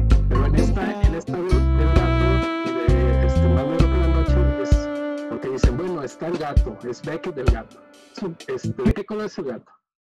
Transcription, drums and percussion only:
0, 0, Header, 1, 2, 480
1, 0, Start_track
1, 0, Tempo, 921659
1, 540, Time_signature, 4, 2, 24, 8
1, 4641, End_track
2, 0, Start_track
2, 0, Title_t, "Drums"
2, 53, Note_on_c, 9, 42, 95
2, 60, Note_on_c, 9, 36, 103
2, 60, Note_on_c, 9, 37, 93
2, 105, Note_off_c, 9, 42, 0
2, 112, Note_off_c, 9, 36, 0
2, 112, Note_off_c, 9, 37, 0
2, 182, Note_on_c, 9, 76, 75
2, 183, Note_on_c, 9, 42, 58
2, 234, Note_off_c, 9, 76, 0
2, 235, Note_off_c, 9, 42, 0
2, 297, Note_on_c, 9, 42, 68
2, 302, Note_on_c, 9, 54, 81
2, 349, Note_off_c, 9, 42, 0
2, 355, Note_off_c, 9, 54, 0
2, 540, Note_on_c, 9, 36, 114
2, 540, Note_on_c, 9, 42, 90
2, 592, Note_off_c, 9, 36, 0
2, 592, Note_off_c, 9, 42, 0
2, 662, Note_on_c, 9, 42, 50
2, 714, Note_off_c, 9, 42, 0
2, 777, Note_on_c, 9, 54, 50
2, 782, Note_on_c, 9, 42, 70
2, 829, Note_off_c, 9, 54, 0
2, 834, Note_off_c, 9, 42, 0
2, 1020, Note_on_c, 9, 42, 87
2, 1021, Note_on_c, 9, 36, 103
2, 1022, Note_on_c, 9, 37, 99
2, 1072, Note_off_c, 9, 42, 0
2, 1073, Note_off_c, 9, 36, 0
2, 1074, Note_off_c, 9, 37, 0
2, 1144, Note_on_c, 9, 42, 48
2, 1196, Note_off_c, 9, 42, 0
2, 1260, Note_on_c, 9, 42, 71
2, 1263, Note_on_c, 9, 37, 63
2, 1312, Note_off_c, 9, 42, 0
2, 1315, Note_off_c, 9, 37, 0
2, 1384, Note_on_c, 9, 42, 34
2, 1387, Note_on_c, 9, 37, 63
2, 1436, Note_off_c, 9, 42, 0
2, 1439, Note_off_c, 9, 37, 0
2, 1502, Note_on_c, 9, 36, 102
2, 1506, Note_on_c, 9, 42, 82
2, 1554, Note_off_c, 9, 36, 0
2, 1558, Note_off_c, 9, 42, 0
2, 1631, Note_on_c, 9, 42, 43
2, 1683, Note_off_c, 9, 42, 0
2, 1746, Note_on_c, 9, 42, 83
2, 1798, Note_off_c, 9, 42, 0
2, 1862, Note_on_c, 9, 42, 36
2, 1914, Note_off_c, 9, 42, 0
2, 1974, Note_on_c, 9, 42, 95
2, 1978, Note_on_c, 9, 36, 111
2, 1980, Note_on_c, 9, 37, 96
2, 2026, Note_off_c, 9, 42, 0
2, 2030, Note_off_c, 9, 36, 0
2, 2032, Note_off_c, 9, 37, 0
2, 2101, Note_on_c, 9, 42, 60
2, 2153, Note_off_c, 9, 42, 0
2, 2218, Note_on_c, 9, 42, 67
2, 2270, Note_off_c, 9, 42, 0
2, 2457, Note_on_c, 9, 36, 115
2, 2457, Note_on_c, 9, 42, 89
2, 2509, Note_off_c, 9, 42, 0
2, 2510, Note_off_c, 9, 36, 0
2, 2579, Note_on_c, 9, 42, 50
2, 2631, Note_off_c, 9, 42, 0
2, 2696, Note_on_c, 9, 42, 70
2, 2748, Note_off_c, 9, 42, 0
2, 2822, Note_on_c, 9, 42, 34
2, 2875, Note_off_c, 9, 42, 0
2, 2933, Note_on_c, 9, 42, 84
2, 2935, Note_on_c, 9, 37, 101
2, 2937, Note_on_c, 9, 36, 100
2, 2985, Note_off_c, 9, 42, 0
2, 2987, Note_off_c, 9, 37, 0
2, 2989, Note_off_c, 9, 36, 0
2, 3059, Note_on_c, 9, 42, 53
2, 3111, Note_off_c, 9, 42, 0
2, 3175, Note_on_c, 9, 42, 66
2, 3228, Note_off_c, 9, 42, 0
2, 3301, Note_on_c, 9, 37, 65
2, 3353, Note_off_c, 9, 37, 0
2, 3420, Note_on_c, 9, 36, 100
2, 3421, Note_on_c, 9, 42, 73
2, 3472, Note_off_c, 9, 36, 0
2, 3473, Note_off_c, 9, 42, 0
2, 3546, Note_on_c, 9, 42, 43
2, 3598, Note_off_c, 9, 42, 0
2, 3665, Note_on_c, 9, 42, 75
2, 3717, Note_off_c, 9, 42, 0
2, 3779, Note_on_c, 9, 42, 36
2, 3831, Note_off_c, 9, 42, 0
2, 3888, Note_on_c, 9, 42, 94
2, 3895, Note_on_c, 9, 37, 99
2, 3896, Note_on_c, 9, 36, 99
2, 3940, Note_off_c, 9, 42, 0
2, 3947, Note_off_c, 9, 37, 0
2, 3948, Note_off_c, 9, 36, 0
2, 4016, Note_on_c, 9, 42, 54
2, 4068, Note_off_c, 9, 42, 0
2, 4133, Note_on_c, 9, 46, 66
2, 4185, Note_off_c, 9, 46, 0
2, 4261, Note_on_c, 9, 42, 35
2, 4313, Note_off_c, 9, 42, 0
2, 4376, Note_on_c, 9, 42, 86
2, 4428, Note_off_c, 9, 42, 0
2, 4496, Note_on_c, 9, 42, 50
2, 4548, Note_off_c, 9, 42, 0
2, 4614, Note_on_c, 9, 42, 72
2, 4641, Note_off_c, 9, 42, 0
2, 4641, End_track
0, 0, End_of_file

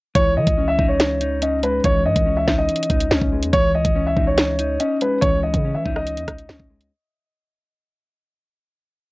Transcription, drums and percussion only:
0, 0, Header, 1, 2, 480
1, 0, Start_track
1, 0, Key_signature, 4, "minor"
1, 0, Tempo, 422535
1, 173, Time_signature, 4, 2, 24, 8
1, 10357, End_track
2, 0, Start_track
2, 0, Title_t, "Drums"
2, 172, Note_on_c, 9, 36, 124
2, 172, Note_on_c, 9, 42, 84
2, 286, Note_off_c, 9, 36, 0
2, 286, Note_off_c, 9, 42, 0
2, 532, Note_on_c, 9, 36, 96
2, 532, Note_on_c, 9, 42, 78
2, 645, Note_off_c, 9, 36, 0
2, 646, Note_off_c, 9, 42, 0
2, 893, Note_on_c, 9, 36, 90
2, 1007, Note_off_c, 9, 36, 0
2, 1133, Note_on_c, 9, 42, 75
2, 1134, Note_on_c, 9, 38, 125
2, 1246, Note_off_c, 9, 42, 0
2, 1247, Note_off_c, 9, 38, 0
2, 1373, Note_on_c, 9, 42, 70
2, 1486, Note_off_c, 9, 42, 0
2, 1612, Note_on_c, 9, 42, 78
2, 1726, Note_off_c, 9, 42, 0
2, 1853, Note_on_c, 9, 42, 58
2, 1966, Note_off_c, 9, 42, 0
2, 2092, Note_on_c, 9, 36, 126
2, 2092, Note_on_c, 9, 42, 84
2, 2205, Note_off_c, 9, 42, 0
2, 2206, Note_off_c, 9, 36, 0
2, 2452, Note_on_c, 9, 36, 92
2, 2452, Note_on_c, 9, 42, 82
2, 2565, Note_off_c, 9, 36, 0
2, 2566, Note_off_c, 9, 42, 0
2, 2812, Note_on_c, 9, 38, 76
2, 2814, Note_on_c, 9, 36, 89
2, 2926, Note_off_c, 9, 38, 0
2, 2927, Note_off_c, 9, 36, 0
2, 3052, Note_on_c, 9, 42, 48
2, 3133, Note_off_c, 9, 42, 0
2, 3133, Note_on_c, 9, 42, 65
2, 3212, Note_off_c, 9, 42, 0
2, 3212, Note_on_c, 9, 42, 81
2, 3293, Note_off_c, 9, 42, 0
2, 3293, Note_on_c, 9, 36, 105
2, 3293, Note_on_c, 9, 42, 70
2, 3406, Note_off_c, 9, 36, 0
2, 3406, Note_off_c, 9, 42, 0
2, 3413, Note_on_c, 9, 42, 81
2, 3526, Note_off_c, 9, 42, 0
2, 3534, Note_on_c, 9, 38, 125
2, 3648, Note_off_c, 9, 38, 0
2, 3652, Note_on_c, 9, 36, 92
2, 3766, Note_off_c, 9, 36, 0
2, 3893, Note_on_c, 9, 42, 84
2, 4007, Note_off_c, 9, 42, 0
2, 4013, Note_on_c, 9, 36, 124
2, 4013, Note_on_c, 9, 42, 82
2, 4127, Note_off_c, 9, 36, 0
2, 4127, Note_off_c, 9, 42, 0
2, 4372, Note_on_c, 9, 36, 95
2, 4373, Note_on_c, 9, 42, 79
2, 4486, Note_off_c, 9, 36, 0
2, 4487, Note_off_c, 9, 42, 0
2, 4734, Note_on_c, 9, 36, 88
2, 4848, Note_off_c, 9, 36, 0
2, 4973, Note_on_c, 9, 42, 75
2, 4974, Note_on_c, 9, 38, 121
2, 5086, Note_off_c, 9, 42, 0
2, 5087, Note_off_c, 9, 38, 0
2, 5213, Note_on_c, 9, 42, 70
2, 5327, Note_off_c, 9, 42, 0
2, 5453, Note_on_c, 9, 42, 79
2, 5567, Note_off_c, 9, 42, 0
2, 5693, Note_on_c, 9, 42, 60
2, 5807, Note_off_c, 9, 42, 0
2, 5933, Note_on_c, 9, 36, 122
2, 5933, Note_on_c, 9, 42, 85
2, 6046, Note_off_c, 9, 36, 0
2, 6046, Note_off_c, 9, 42, 0
2, 6292, Note_on_c, 9, 36, 94
2, 6293, Note_on_c, 9, 42, 81
2, 6406, Note_off_c, 9, 36, 0
2, 6406, Note_off_c, 9, 42, 0
2, 6654, Note_on_c, 9, 36, 91
2, 6767, Note_off_c, 9, 36, 0
2, 6772, Note_on_c, 9, 37, 68
2, 6886, Note_off_c, 9, 37, 0
2, 6893, Note_on_c, 9, 42, 65
2, 7006, Note_off_c, 9, 42, 0
2, 7012, Note_on_c, 9, 42, 64
2, 7126, Note_off_c, 9, 42, 0
2, 7132, Note_on_c, 9, 42, 72
2, 7133, Note_on_c, 9, 36, 102
2, 7133, Note_on_c, 9, 37, 99
2, 7246, Note_off_c, 9, 36, 0
2, 7246, Note_off_c, 9, 42, 0
2, 7247, Note_off_c, 9, 37, 0
2, 7252, Note_on_c, 9, 42, 83
2, 7366, Note_off_c, 9, 42, 0
2, 7373, Note_on_c, 9, 38, 123
2, 7487, Note_off_c, 9, 38, 0
2, 7492, Note_on_c, 9, 36, 91
2, 7606, Note_off_c, 9, 36, 0
2, 7732, Note_on_c, 9, 42, 83
2, 7846, Note_off_c, 9, 42, 0
2, 10357, End_track
0, 0, End_of_file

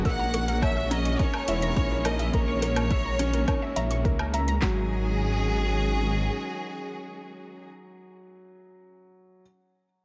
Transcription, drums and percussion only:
0, 0, Header, 1, 2, 480
1, 0, Start_track
1, 0, Tempo, 571429
1, 43, Time_signature, 4, 2, 24, 8
1, 8439, End_track
2, 0, Start_track
2, 0, Title_t, "Drums"
2, 43, Note_on_c, 9, 36, 96
2, 43, Note_on_c, 9, 42, 31
2, 127, Note_off_c, 9, 36, 0
2, 127, Note_off_c, 9, 42, 0
2, 284, Note_on_c, 9, 42, 69
2, 368, Note_off_c, 9, 42, 0
2, 405, Note_on_c, 9, 42, 41
2, 489, Note_off_c, 9, 42, 0
2, 523, Note_on_c, 9, 36, 98
2, 526, Note_on_c, 9, 42, 31
2, 526, Note_on_c, 9, 77, 62
2, 607, Note_off_c, 9, 36, 0
2, 610, Note_off_c, 9, 42, 0
2, 610, Note_off_c, 9, 77, 0
2, 765, Note_on_c, 9, 42, 67
2, 849, Note_off_c, 9, 42, 0
2, 885, Note_on_c, 9, 42, 39
2, 969, Note_off_c, 9, 42, 0
2, 1002, Note_on_c, 9, 36, 110
2, 1004, Note_on_c, 9, 42, 29
2, 1086, Note_off_c, 9, 36, 0
2, 1088, Note_off_c, 9, 42, 0
2, 1122, Note_on_c, 9, 77, 68
2, 1206, Note_off_c, 9, 77, 0
2, 1241, Note_on_c, 9, 42, 75
2, 1325, Note_off_c, 9, 42, 0
2, 1363, Note_on_c, 9, 42, 39
2, 1447, Note_off_c, 9, 42, 0
2, 1482, Note_on_c, 9, 36, 107
2, 1482, Note_on_c, 9, 42, 32
2, 1566, Note_off_c, 9, 36, 0
2, 1566, Note_off_c, 9, 42, 0
2, 1722, Note_on_c, 9, 42, 76
2, 1722, Note_on_c, 9, 77, 64
2, 1806, Note_off_c, 9, 42, 0
2, 1806, Note_off_c, 9, 77, 0
2, 1842, Note_on_c, 9, 42, 40
2, 1926, Note_off_c, 9, 42, 0
2, 1961, Note_on_c, 9, 42, 30
2, 1962, Note_on_c, 9, 36, 91
2, 2045, Note_off_c, 9, 42, 0
2, 2046, Note_off_c, 9, 36, 0
2, 2203, Note_on_c, 9, 42, 68
2, 2287, Note_off_c, 9, 42, 0
2, 2322, Note_on_c, 9, 42, 43
2, 2322, Note_on_c, 9, 77, 73
2, 2406, Note_off_c, 9, 42, 0
2, 2406, Note_off_c, 9, 77, 0
2, 2441, Note_on_c, 9, 36, 98
2, 2441, Note_on_c, 9, 42, 31
2, 2525, Note_off_c, 9, 36, 0
2, 2525, Note_off_c, 9, 42, 0
2, 2682, Note_on_c, 9, 42, 74
2, 2766, Note_off_c, 9, 42, 0
2, 2801, Note_on_c, 9, 42, 42
2, 2885, Note_off_c, 9, 42, 0
2, 2921, Note_on_c, 9, 36, 104
2, 2922, Note_on_c, 9, 42, 30
2, 2922, Note_on_c, 9, 77, 68
2, 3005, Note_off_c, 9, 36, 0
2, 3006, Note_off_c, 9, 42, 0
2, 3006, Note_off_c, 9, 77, 0
2, 3161, Note_on_c, 9, 42, 74
2, 3245, Note_off_c, 9, 42, 0
2, 3281, Note_on_c, 9, 42, 41
2, 3365, Note_off_c, 9, 42, 0
2, 3402, Note_on_c, 9, 36, 115
2, 3403, Note_on_c, 9, 42, 31
2, 3486, Note_off_c, 9, 36, 0
2, 3487, Note_off_c, 9, 42, 0
2, 3522, Note_on_c, 9, 77, 71
2, 3606, Note_off_c, 9, 77, 0
2, 3643, Note_on_c, 9, 42, 69
2, 3727, Note_off_c, 9, 42, 0
2, 3762, Note_on_c, 9, 42, 44
2, 3846, Note_off_c, 9, 42, 0
2, 3880, Note_on_c, 9, 38, 93
2, 3880, Note_on_c, 9, 39, 82
2, 3882, Note_on_c, 9, 36, 94
2, 3964, Note_off_c, 9, 38, 0
2, 3964, Note_off_c, 9, 39, 0
2, 3966, Note_off_c, 9, 36, 0
2, 8439, End_track
0, 0, End_of_file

